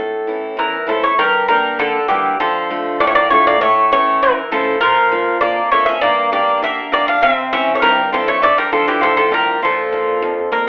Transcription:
Already playing: A2 A4
0.27 E3 C#4 E4
0.57 E2 E3 A#4
0.87 F3 A3 C#4 E4 A4
1.03 A3 C#5
1.19 G2 G3 A#4
1.48 G3 A#3 D4 A#4
1.79 D3 A4
2.08 E3 G3 A#3 D4 G4
2.40 D3 F3 A4
2.70 A3 D4 F4
3.00 A2 A3 D5
3.07 A3 C#5
3.15 A#3 D5
3.30 A3 D4 F4 C#5
3.47 A#3 D5
3.61 A2 A3 C#5
3.92 E3 A3 C#4 E4 C#5
4.23 E3 A#4
4.52 F3 A3 C#4 E4 A4
4.81 A#2 F3 A#4
5.12 A#3 D4 F4
5.41 F2 A#3 D5
5.71 A3 A#3 D4 F4 C#5
5.86 C#4 E5
6.01 G2 A#3 D5
6.32 A#3 D4 G4 D5
6.62 D3 A#3 E5
6.92 A#3 D4 G4 D5
7.08 D4 F5
7.22 C3 C4 E5
7.53 C4 C#4 E4 G4 E5
7.74 A3 C#5
7.82 G2 G3 A#4
8.12 F3 C4 E4 G4 A4
8.27 A3 C#5
8.42 D3 A3 D5
8.58 G3 A#4
8.72 F3 D4 F4 A4
8.87 E3 G4
9.01 A2 F3 A4
9.16 F3 A4
9.31 G3 D4 F4 A#4
9.62 A#2 F3 A4
9.92 A#3 D4 F4
10.22 F2
10.52 A#3 D4 F4 A#4

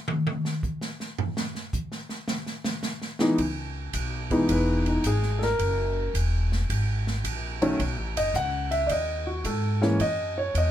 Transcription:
0.08 high tom
0.27 high tom
0.45 snare
0.63 kick, hi-hat pedal
0.81 snare
1.00 snare
1.18 floor tom
1.37 snare
1.55 snare
1.73 kick, hi-hat pedal
1.92 snare
2.09 snare
2.28 snare
2.46 snare
2.64 snare
2.83 snare, hi-hat pedal
3.02 snare
3.19 E3 G#3 B3 D#4, snare
3.38 C#2, kick, ride
3.93 B1, kick, hi-hat pedal, ride
4.31 E3 G#3 B3 D#4, kick, ride
4.49 E1 B4, kick, ride
4.86 D#4, ride
5.04 G#1 G#4, kick, hi-hat pedal, ride
5.22 snare
5.39 A4, snare
5.43 A#4
5.59 F#1, kick, ride
6.14 E1, kick, hi-hat pedal, ride
6.52 snare
6.70 G#1, kick, ride
7.07 snare
7.24 A#1, kick, hi-hat pedal, ride
7.62 D#3 F#3 A3 C#4, ride
7.79 B1, kick, ride
7.97 A1
8.15 F#1 D#5, ride
8.34 C#2 F#5, kick, hi-hat pedal
8.71 E5, ride
8.87 D#2 D5, kick, ride
8.92 D#5
9.27 F#4
9.44 G#2 A4, kick, hi-hat pedal, ride
9.81 E3 G#3 A#3 C#4 C#5, snare
9.99 F#2 D#5, kick, ride
10.38 C#5
10.54 E2 D#5, kick, hi-hat pedal, ride

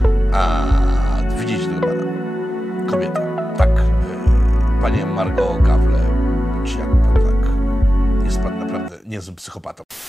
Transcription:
0.04 F#1 E3 F#3 A3 C#4 F#4 A4
0.71 F#1
1.82 F#3 B3 B4
2.93 C#5
3.16 D#5
3.38 E5
3.59 A1 E3 A3 B3 C#4 F#4 C#5
4.27 A1
4.93 E3
5.27 A1
5.38 B4
5.60 A1
6.27 G#1
6.60 A1
6.93 A1
7.15 F#1 E3 F#3 F#4 A4
7.82 F#1

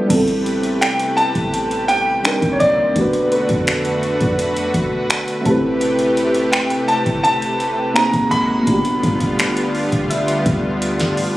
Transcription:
Already playing: G3 B3 D4 F4 B4
0.06 C3 G3 A3 B3 G4 B4, kick, closed hi-hat
0.10 A1 C4 E4 A4, crash
0.15 A4
0.28 closed hi-hat
0.46 closed hi-hat
0.63 closed hi-hat
0.81 G5, finger snap, closed hi-hat
0.99 closed hi-hat
1.17 A5, closed hi-hat
1.35 A1, kick, closed hi-hat
1.54 closed hi-hat
1.71 closed hi-hat
1.88 G5, closed hi-hat
2.22 D#3 G3 A#3 C4 D4 D#4, finger snap, closed hi-hat
2.27 A#4
2.42 C2, kick, closed hi-hat
2.52 C#5
2.60 C2 D5, closed hi-hat
2.92 A3 B3 F#4 B4
2.96 B1 D3 D4 F#4, kick, closed hi-hat
3.01 B4
3.13 closed hi-hat
3.32 B4, closed hi-hat
3.49 F2, kick, closed hi-hat
3.67 finger snap, closed hi-hat
3.85 closed hi-hat
4.03 closed hi-hat
4.21 F2, kick, closed hi-hat
4.39 closed hi-hat
4.57 closed hi-hat
4.74 B1, kick, closed hi-hat
5.10 finger snap, closed hi-hat
5.28 closed hi-hat
5.41 A3 C4
5.46 A1 C3 A3 E4 G4 A4, kick, closed hi-hat
5.50 B4
5.81 closed hi-hat
5.99 closed hi-hat
6.17 closed hi-hat
6.34 closed hi-hat
6.52 G5, finger snap, closed hi-hat
6.70 closed hi-hat
6.88 A5, closed hi-hat
7.06 G1, kick, closed hi-hat
7.24 A5, closed hi-hat
7.42 closed hi-hat
7.60 closed hi-hat
7.94 G#3 A#3 C4 D#4 F#4 A#5, finger snap, closed hi-hat
7.98 G#4
8.13 G#1, kick, closed hi-hat
8.31 G#1 B5, closed hi-hat
8.63 A3 B3
8.67 G1 D3 G3 B3 D4 F4, kick, closed hi-hat
8.72 G4
8.85 closed hi-hat
9.03 G2, kick, closed hi-hat
9.20 G1, kick, closed hi-hat
9.39 finger snap, closed hi-hat
9.57 closed hi-hat
9.75 open hi-hat
9.92 G1, kick, closed hi-hat
10.10 E5, closed hi-hat
10.28 closed hi-hat
10.46 D2, kick, closed hi-hat
10.82 closed hi-hat
11.00 G2, snare, closed hi-hat
11.17 open hi-hat

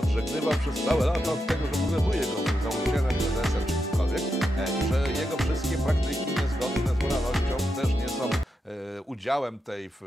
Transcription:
Already playing: B3 C#4 F#4 B4 E5 G#5 B5
0.03 A3 B3 C#4 E4 G#4, kick, shaker
0.18 A3, shaker
0.27 open hi-hat, shaker
0.33 E5
0.42 A3 B3 C#4 E4 G#4, shaker
0.52 kick, clap, shaker
0.66 C#4, shaker
0.76 A3 B3 C#4 E4 G#4, open hi-hat, shaker
0.91 C#2 F#4, finger snap, shaker
1.00 kick, shaker
1.15 A3 B3 C#4 E4 G#4, finger snap, shaker
1.25 B2 E4, open hi-hat, shaker
1.40 shaker
1.49 C#2 A3 B3 C#4 E4 G#4, kick, clap, shaker
1.64 shaker
1.73 F#2 C#4, open hi-hat, shaker
1.88 F#2, shaker
1.98 E2 G3 B3 D4 F#4 A4 D5 F#5 A5, kick, shaker
2.13 open hi-hat, shaker
2.20 G4, open hi-hat, shaker
2.37 G3 B3 D4 F#4 A4, shaker
2.46 kick, clap, shaker
2.51 F#5
2.61 D4, shaker
2.71 G3 B3 D4 F#4 A4, open hi-hat, shaker
2.86 B1 F#4 A5, finger snap, shaker
2.96 kick, shaker
3.10 E2 G3 B3 D4 F#4 A4, finger snap, shaker
3.20 E1 E4, open hi-hat, shaker
3.36 shaker
3.44 G3 B3 D4 F#4 A4, kick, clap, shaker
3.60 shaker
3.68 E2 D4, open hi-hat, shaker
3.83 shaker
3.93 G3 C4 E4 F4 A4 E5 G5 C6, kick, shaker
4.08 shaker
4.17 G5, open hi-hat, shaker
4.32 G3 C4 E4 F4 A4, shaker
4.37 F4 E6
4.42 kick, clap, shaker
4.57 C4, shaker
4.66 G3 C4 E4 F4 A4, open hi-hat, shaker
4.81 D2 E4, finger snap, shaker
4.91 kick, shaker
5.05 G3 C4 E4 F4 A4, finger snap, shaker
5.15 G2 D4, open hi-hat, shaker
5.31 shaker
5.39 A1 G3 C4 E4 F4 A4, kick, clap, shaker
5.54 shaker
5.64 D2 C4, open hi-hat, shaker
5.79 D2, shaker
5.88 D#2 F#3 A#3 C#4 F4 G#4 F5 G#5 C#6, kick, shaker
6.03 open hi-hat, shaker
6.13 open hi-hat, shaker
6.27 F#3 A#3 C#4 F4 F#4 G#4, shaker
6.37 kick, clap, shaker
6.52 C#4, shaker
6.61 F#3 A#3 C#4 F4 G#4, open hi-hat, shaker
6.66 G#5
6.76 A#1 F4, finger snap, shaker
6.86 kick, shaker
7.00 D#2 F#3 A#3 C#4 F4 G#4, finger snap, shaker
7.10 D#1 D#4, open hi-hat, shaker
7.25 shaker
7.34 F#3 A#3 C#4 F4 G#4, kick, clap, shaker
7.50 shaker
7.59 F#2 A3 B3 C#4 E5 G#5 B5, open hi-hat, shaker
7.74 shaker
7.83 A3 B3 C#4 E4 G#4, kick, shaker
7.92 A4
7.98 E5, shaker
8.08 open hi-hat, shaker
8.22 A3 B3 C#4 E4 G#4, shaker
8.32 kick, clap, shaker

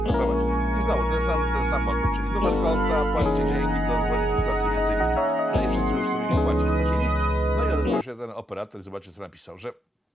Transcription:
0.05 G#3 A#3 A#4 G#5 C#6
0.10 A#1 C#4 E4
0.14 A#4
2.04 G1
2.41 G3 A3 D4 F4 A4 F5 B5
2.46 B3 A4
3.17 E3 A#3 G#4 D#5 F#5 A#5
3.21 F#1 C#4 D#4
3.26 G#4
4.38 F#1
4.77 D#5
5.00 A#1 D#5 F#5
5.17 C#5 E5
5.39 D#5
5.53 G#1 F#3 A#3 C4 D#4 F#5 C6
5.57 G#4
6.29 C#2 E3 B3 B4 D#5 D#6
6.33 C#4 D#4
6.37 G#4
7.85 F#3 A#3 A#4 F#5 E6
7.89 C#4 E4
7.93 G#4

